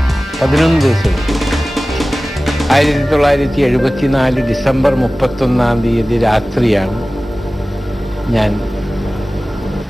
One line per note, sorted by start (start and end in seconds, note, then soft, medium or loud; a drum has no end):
0.00 0.11 C2 loud
0.00 0.32 G3 medium
0.09 0.20 G1 medium
0.09 kick loud
0.09 ride medium
0.33 0.56 G3 medium
0.33 snare soft
0.33 ride medium
0.45 0.77 D2 medium
0.57 0.68 F4 medium
0.57 snare loud
0.57 clap loud
0.57 ride medium
0.70 0.80 A#3 medium
0.80 1.00 G2 medium
0.80 1.03 G3 medium
0.80 open hi-hat medium
1.04 1.37 G1 loud
1.04 1.10 G3 medium
1.04 kick loud
1.04 ride medium
1.17 1.28 F3 medium
1.17 snare soft
1.28 snare medium
1.28 ride medium
1.35 snare medium
1.35 ride medium
1.41 1.50 G1 medium
1.41 1.51 F4 medium
1.41 snare medium
1.41 ride medium
1.47 snare medium
1.47 ride medium
1.52 1.63 D2 medium
1.52 1.87 F4 medium
1.52 snare loud
1.52 clap loud
1.52 ride medium
1.65 snare soft
1.77 snare loud
1.77 ride medium
1.88 2.01 C2 loud
1.88 1.97 F3 medium
1.88 snare soft
2.00 2.10 G1 medium
2.00 snare loud
2.00 ride medium
2.12 2.18 G3 medium
2.12 snare loud
2.12 ride medium
2.24 2.34 G3 medium
2.24 snare soft
2.36 2.68 D2 medium
2.36 ride medium
2.47 2.57 G3 medium
2.47 snare loud
2.47 clap loud
2.47 ride medium
2.60 snare loud
2.60 ride medium
2.71 2.86 G2 medium
2.71 2.81 G3 loud
2.71 snare loud
2.71 ride medium
2.84 2.93 F1 medium
2.84 snare loud
2.84 ride medium
2.94 9.83 G1 medium
2.94 9.83 G3 medium
2.94 9.83 D4 medium
2.94 9.83 F4 medium
2.94 9.83 A4 medium
2.94 9.83 A#4 medium
2.94 3.03 D5 medium
2.94 sub drop medium
3.07 3.15 D5 medium
3.79 3.86 C5 medium
3.90 3.98 C5 medium
4.37 4.59 D5 medium
4.85 4.93 C5 medium
4.98 5.05 C5 medium